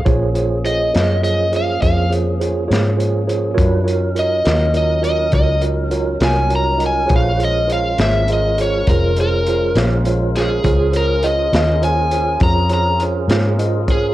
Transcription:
<<
  \new Staff \with { instrumentName = "Electric slide guitar" } { \time 12/8 \key bes \minor \tempo 4. = 68 r4 ees''4 ees''8 f''8 f''8 r2 r8 | r4 ees''4 ees''8 ees''8 ees''8 r4 aes''8 bes''8 aes''8 | f''8 ees''8 f''8 e''8 ees''8 des''8 bes'8 bes'4 r4 aes'8~ | aes'8 bes'8 ees''4 aes''4 bes''8 bes''8 r4. aes'8 | }
  \new Staff \with { instrumentName = "Tine electric piano" } { \time 12/8 \key bes \minor <f' aes' c'' des''>8 <f' aes' c'' des''>8 <f' aes' c'' des''>8 <f' aes' c'' des''>8 <f' aes' c'' des''>8 <f' aes' c'' des''>8 <f' aes' c'' des''>8 <f' aes' c'' des''>8 <f' aes' c'' des''>8 <f' aes' c'' des''>8 <f' aes' c'' des''>8 <f' aes' c'' des''>8 | <f' ges' bes' des''>8 <f' ges' bes' des''>8 <f' ges' bes' des''>8 <f' ges' bes' des''>8 <f' ges' bes' des''>8 <f' ges' bes' des''>8 <f' ges' bes' des''>8 <f' ges' bes' ees''>8 <f' ges' bes' des''>8 <f' ges' bes' des''>8 <f' ges' bes' des''>8 <f' ges' bes' ees''>8 | <f' aes' c'' des''>8 <f' aes' c'' des''>8 <f' aes' c'' des''>8 <f' aes' c'' des''>8 <f' aes' c'' ees''>8 <f' aes' c'' des''>8 <f' aes' c'' des''>8 <f' aes' c'' des''>8 <f' aes' c'' des''>8 <f' aes' c'' des''>8 <f' aes' c'' des''>8 <f' aes' c'' des''>8 | <f' aes' c'' des''>8 <f' aes' c'' des''>8 <f' aes' c'' des''>8 <f' aes' c'' des''>8 <f' aes' c'' des''>8 <f' aes' c'' des''>8 <f' aes' c'' des''>8 <f' aes' c'' des''>8 <f' aes' c'' des''>8 <f' aes' c'' des''>8 <f' aes' c'' ees''>8 <f' aes' c'' des''>8 | }
  \new Staff \with { instrumentName = "Tonewheel organ" } { \time 12/8 \key bes \minor <f bes des' aes'>1. | <g d' e' ces''>8 <ges des' ees' bes'>1~ <ges des' ees' bes'>4. | <a d' ges' ces''>8 <aes des' f' bes'>1~ <aes des' f' bes'>4. | <des' f' aes' bes'>1. | }
  \new Staff \with { instrumentName = "Fingered electric bass" } { \clef bass \time 12/8 \key bes \minor bes,,4. ges,4. f,4. aes,4. | ges,4. ees,4. des,4. c,4. | bes,,4. aes,,4. f,,4. bes,,4. | des,4. ees,4. f,4. aes,4. | }
  \new DrumStaff \with { instrumentName = "Drums" } \drummode { \time 12/8 <hh bd>8 hh8 hh8 <hh sn>8 hh8 hh8 <hh bd>8 hh8 hh8 <hh sn>8 hh8 hh8 | <hh bd>8 hh8 hh8 <hh sn>8 hh8 hh8 <hh bd>8 hh8 hh8 <hh sn>8 hh8 hh8 | <hh bd>8 hh8 hh8 <hh sn>8 hh8 hh8 <hh bd>8 hh8 hh8 <hh sn>8 hh8 <hh sn>8 | <hh bd>8 hh8 hh8 <hh sn>8 hh8 hh8 <hh bd>8 hh8 hh8 <hh sn>8 hh8 <hh bd>8 | }
>>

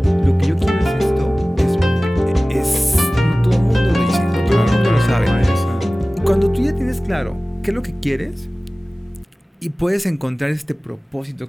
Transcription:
<<
  \new Staff \with { instrumentName = "Koto" } { \time 4/4 \key f \major \tempo 4 = 156 r4. a'8 f'8 r4. | r8 c''8 a'8 r2 d''8 | bes'8 r4 c''8 des''8 f'8 bes'8 des''8 | \tuplet 3/2 { c''8 des''8 c''8 } bes'8 c''8 des''4 r4 |
r1 | r1 | }
  \new Staff \with { instrumentName = "Nylon-string guitar" } { \time 4/4 \key f \major << { <a d' g'>4. <a d' g'>4 <a d' g'>4. | <a d' g'>4 r8 <a d' g'>4 <a d' g'>4 <g des' f'>8~ | <g des' f'>4 <g des' f'>4. <g des' f'>4. | <g des' f'>4 r8 <g des' f'>4. <g des' f'>4 |
<f a d' g'>1~ | <f a d' g'>1 | } \\ { f2 c2 | f2 c2 | bes,2 f2 | bes,2 f2 |
r1 | r1 | } >> }
  \new Staff \with { instrumentName = "Upright bass" } { \clef bass \time 4/4 \key f \major f,8 f,4. c,4. f,16 r16 | f,8 f,4. c,4. f,16 r16 | bes,,8 bes,,4. f,4. bes,,16 r16 | bes,,8 bes,,4. f,4. c,16 r16 |
f,,1~ | f,,1 | }
  \new DrumStaff \with { instrumentName = "Drums" } \drummode { \time 4/4 <hh bd>8 hh8 <hh ss>8 <hh bd>8 <hh bd>8 <hh ss>8 hh8 <hh bd>8 | <hh bd ss>8 hh8 hh8 <hh bd>8 <hh bd ss>8 hh8 <hh ss>8 <hh bd>8 | <hh bd>8 hh8 <hh ss>8 <hh bd>8 <hh bd>8 <hh ss>8 hh8 <hh bd>8 | <hh bd ss>8 hh8 hh8 <hh bd>8 <hh bd ss>8 hh8 <hh ss>8 <hh bd>8 |
r4 r4 r4 r4 | r4 r4 r4 r4 | }
>>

